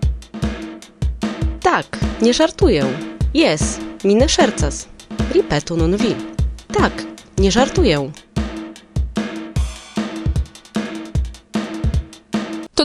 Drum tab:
CC |----------------|----------------|----------------|----------------|
HH |x-x-x-x-x-x-x-x-|x-x-x-x-x-x-x-x-|x-x-x-x-x-x-x-x-|x-x-x-x-x-x-x-x-|
SD |---oo-------o---|---oo-------o---|----o-------o---|---oo-------o---|
BD |o---o-----o---o-|----o-----o-----|o---o-----o---o-|----o-----o-----|

CC |----------------|----------------|x---------------|----------------|
HH |x-x-x-x-x-x-x-x-|x-x-x-x-x-x-x-x-|x-x-x-x-xxxxxxxx|xxx-xxxxx-x-x-xx|
SD |---oo-------o---|----o-------o---|----o-------o---|----o--o----o---|
BD |o---o-----o---o-|----o-----o-----|o------oo-------|o------oo-------|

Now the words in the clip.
Tak, nie żartuję. Jes, mi ne szercas. Ripetu nun vi. Tak, nie żartuję. To